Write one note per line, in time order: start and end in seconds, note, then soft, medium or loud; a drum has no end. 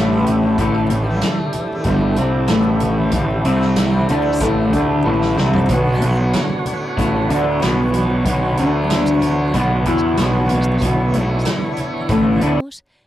0.00 0.54 A1 medium
0.00 0.57 A2 medium
0.00 2.30 A2 medium
0.00 0.44 E3 medium
0.00 0.58 A3 medium
0.00 1.05 A3 medium
0.00 5.67 A3 medium
0.00 12.61 D4 medium
0.00 5.67 E4 medium
0.00 5.67 G4 medium
0.11 high conga medium
0.26 closed hi-hat medium
0.26 low conga medium
0.42 2.90 E3 medium
0.42 high conga medium
0.58 0.88 A1 medium
0.58 0.89 A2 medium
0.58 0.90 A3 medium
0.58 kick loud
0.58 closed hi-hat medium
0.90 1.20 A1 medium
0.90 1.16 A2 medium
0.90 closed hi-hat medium
0.90 high conga medium
1.05 1.68 A3 medium
1.21 snare loud
1.21 closed hi-hat medium
1.38 high conga medium
1.53 closed hi-hat medium
1.53 low conga medium
1.68 3.55 A3 medium
1.84 2.15 G1 loud
1.84 2.16 G2 medium
1.84 2.17 G3 loud
1.84 kick medium
1.84 closed hi-hat medium
2.16 2.48 C2 medium
2.16 2.48 C3 medium
2.16 2.49 C4 medium
2.16 closed hi-hat medium
2.31 4.75 A2 medium
2.48 3.10 A1 medium
2.48 3.12 A2 medium
2.48 3.13 A3 loud
2.48 snare loud
2.48 closed hi-hat medium
2.67 high conga medium
2.80 closed hi-hat medium
2.80 low conga medium
2.91 5.40 E3 medium
2.99 high conga medium
3.12 3.43 A1 medium
3.12 3.39 A2 medium
3.12 kick loud
3.12 closed hi-hat medium
3.45 4.06 C2 medium
3.45 4.08 C3 medium
3.45 4.09 C4 medium
3.45 closed hi-hat medium
3.55 4.16 A3 medium
3.61 snare soft
3.76 snare loud
3.76 closed hi-hat loud
3.94 high conga medium
4.09 4.40 D2 medium
4.09 4.40 D3 medium
4.09 4.41 D4 medium
4.09 closed hi-hat medium
4.09 low conga medium
4.16 6.01 A3 medium
4.40 4.71 A1 loud
4.40 4.72 A2 loud
4.40 4.73 A3 loud
4.40 kick loud
4.40 closed hi-hat medium
4.72 5.03 D2 medium
4.72 7.25 A2 medium
4.72 5.04 D3 medium
4.72 5.04 D4 medium
4.72 kick medium
4.72 closed hi-hat medium
5.04 5.35 A1 loud
5.04 5.36 A2 medium
5.04 5.36 A3 medium
5.04 high tom medium
5.22 snare medium
5.37 5.68 C2 medium
5.37 5.69 C3 medium
5.37 7.89 E3 medium
5.37 5.69 C4 medium
5.37 snare medium
5.37 low conga medium
5.53 floor tom medium
5.53 high conga medium
5.69 6.00 B1 medium
5.69 6.00 B2 medium
5.69 12.61 B3 medium
5.69 6.02 B3 loud
5.69 10.78 F#4 medium
5.69 12.61 C#5 medium
5.69 kick loud
5.69 closed hi-hat medium
6.01 6.32 B1 medium
6.01 6.27 B2 medium
6.01 6.65 A3 medium
6.01 closed hi-hat medium
6.01 high conga medium
6.33 snare loud
6.33 closed hi-hat medium
6.49 high conga medium
6.65 8.50 A3 medium
6.65 closed hi-hat medium
6.65 low conga medium
6.97 7.28 A1 medium
6.97 7.28 A2 medium
6.97 7.28 A3 loud
6.97 kick medium
6.97 closed hi-hat medium
7.26 9.73 A2 medium
7.26 7.61 D3 medium
7.30 7.60 D2 medium
7.30 7.61 D4 loud
7.30 closed hi-hat medium
7.62 8.23 B1 medium
7.62 8.25 B2 medium
7.62 8.25 B3 loud
7.62 snare loud
7.62 closed hi-hat medium
7.78 high conga medium
7.90 10.39 E3 medium
7.94 closed hi-hat medium
8.10 high conga medium
8.25 8.56 B1 medium
8.25 8.52 B2 medium
8.25 kick loud
8.25 closed hi-hat loud
8.50 9.14 A3 medium
8.57 9.51 D2 medium
8.57 9.53 D3 medium
8.57 9.54 D4 medium
8.57 closed hi-hat medium
8.57 high conga medium
8.90 snare loud
8.90 closed hi-hat loud
9.06 high conga medium
9.14 11.02 A3 medium
9.21 closed hi-hat medium
9.21 low conga medium
9.54 9.84 B1 medium
9.54 9.85 B2 loud
9.54 9.86 B3 medium
9.54 kick medium
9.54 closed hi-hat medium
9.73 12.24 A2 medium
9.85 10.16 E2 loud
9.85 10.17 E3 medium
9.85 10.18 E4 loud
9.85 kick medium
9.85 closed hi-hat medium
10.17 10.78 B1 medium
10.17 10.80 B2 medium
10.17 10.81 B3 loud
10.17 snare loud
10.17 closed hi-hat loud
10.34 high conga medium
10.39 12.61 E3 medium
10.49 closed hi-hat medium
10.49 low conga medium
10.66 high conga medium
10.81 11.12 B1 medium
10.81 11.13 B2 medium
10.81 11.13 B3 loud
10.81 12.61 E4 medium
10.81 kick loud
10.81 closed hi-hat loud
11.02 11.64 A3 medium
11.14 11.45 B1 medium
11.14 11.40 B2 medium
11.14 closed hi-hat medium
11.14 high conga medium
11.45 snare loud
11.45 closed hi-hat loud
11.61 12.61 A3 medium
11.61 high conga medium
11.77 closed hi-hat medium
11.77 low conga medium
12.09 12.39 A1 medium
12.09 12.41 A2 medium
12.09 12.41 A3 loud
12.09 kick loud
12.09 closed hi-hat medium
12.24 12.61 A2 medium
12.41 12.61 D2 medium
12.41 12.61 D3 medium
12.41 12.61 D4 loud
12.41 closed hi-hat medium